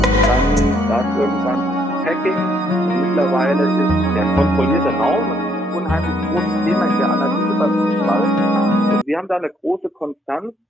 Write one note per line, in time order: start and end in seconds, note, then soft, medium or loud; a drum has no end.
0.00 0.39 G#1 loud
0.00 0.69 F#3 medium
0.00 0.22 G#3 medium
0.00 0.71 G#3 medium
0.00 0.37 B3 medium
0.00 0.71 D#4 medium
0.00 1.89 D#4 medium
0.00 0.72 F#4 medium
0.00 0.71 A#4 medium
0.00 0.71 B4 medium
0.00 0.71 F#5 medium
0.00 0.73 F#5 medium
0.00 cross-stick loud
0.00 shaker medium
0.22 0.76 G#3 loud
0.22 tabla tin soft
0.22 low woodblock medium
0.22 shaker soft
0.37 0.65 D#1 medium
0.37 0.95 B3 medium
0.57 tabla ge medium
0.57 shaker medium
0.69 2.36 F#3 medium
0.69 6.04 F#3 medium
0.69 1.02 A#3 medium
0.69 9.01 D#4 medium
0.69 9.01 D#5 medium
0.88 2.23 A#3 medium
0.88 tabla tin medium
1.03 2.03 C#4 medium
1.03 2.00 C#4 medium
1.03 9.01 D#4 medium
1.22 tabla na medium
1.22 tabla tin soft
1.35 8.19 G#4 medium
1.35 9.01 A#4 medium
1.69 9.01 D#5 medium
1.89 3.89 D#4 medium
1.89 tabla na soft
1.89 tabla tin medium
2.04 3.03 C#4 medium
2.04 2.73 D#4 medium
2.23 2.89 A#3 medium
2.36 2.69 F#3 medium
2.36 tabla tin medium
2.70 4.35 F#3 medium
2.70 3.40 F4 medium
2.90 4.22 A#3 medium
3.03 4.03 C#4 medium
3.21 tabla na medium
3.21 tabla tin medium
3.39 3.47 D#4 medium
3.46 3.56 C#4 medium
3.54 4.04 D#4 loud
3.54 tabla tin medium
3.89 5.89 D#4 medium
3.89 tabla na medium
3.89 tabla tin soft
3.89 tabla ge medium
4.03 5.02 C#4 medium
4.03 4.12 C#4 medium
4.10 4.21 B3 medium
4.19 4.89 A#3 medium
4.19 5.70 C#4 medium
4.36 4.69 F#3 medium
4.36 tabla ge medium
4.55 tabla tin medium
4.70 6.09 F#3 medium
4.89 6.09 A#3 medium
5.03 7.93 C#4 medium
5.03 tabla na medium
5.56 tabla tin soft
5.89 7.90 D#4 medium
5.89 tabla ge medium
6.03 9.01 G#3 medium
6.03 7.03 B3 medium
6.21 6.89 G#3 medium
6.21 tabla tin medium
6.33 6.69 F#3 medium
6.33 9.01 B4 medium
6.55 tabla na medium
6.55 tabla tin soft
6.70 8.36 F#3 medium
6.70 7.37 B3 medium
6.90 8.22 G#3 medium
7.04 8.04 B3 medium
7.22 tabla na soft
7.22 tabla tin medium
7.35 8.03 D#4 loud
7.69 tabla tin soft
7.90 9.01 D#4 medium
8.02 9.01 B3 medium
8.02 8.70 C#4 medium
8.23 8.89 G#3 medium
8.37 8.70 F#3 medium
8.56 tabla na medium
8.56 tabla tin medium
8.68 9.01 F#3 medium
8.68 9.01 B3 medium
8.89 9.01 G#3 medium
8.89 tabla tin medium